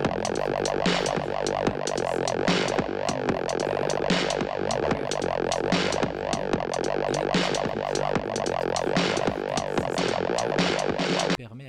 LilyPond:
<<
  \new Staff \with { instrumentName = "Wobble bass" } { \clef bass \time 4/4 \key c \minor \tempo 4 = 148 f,,8. g,,2 g,,16 g,,4 | g,,8. f,,4 g,,8. g,,8 g,,4 | f,,8. g,,4 g,,8 g,,4. d,16 | g,,8. f,,4 g,,8. g,,8 g,,4 |
f,,8. g,,2 g,,16 g,,4 | g,,8. f,,4 g,,8. g,,8 g,,4 | f,,8. f,,8 bes,,8 g,,8 g,,4. aes,,16 | }
  \new DrumStaff \with { instrumentName = "Drums" } \drummode { \time 4/4 bd8 hh16 hh16 r8 hh8 sn8 hh16 bd16 r8 hh8 | bd8 hh16 hh16 r8 hh8 sn8 hh16 bd16 r8 <hh bd>8 | bd8 hh16 hh16 r8 hh8 sn8 hh16 bd16 r8 hh8 | bd8 hh16 hh16 r8 hh8 sn8 hh16 bd16 r8 <hh bd>8 |
bd8 hh16 hh16 r8 hh8 sn8 hh16 bd16 r8 hh8 | bd8 hh16 hh16 r8 hh8 sn8 hh16 bd16 r8 <hh bd>8 | bd8 <hh sn>16 hh16 r8 hh8 sn8 hh16 bd16 sn16 sn16 hh16 sn16 | }
>>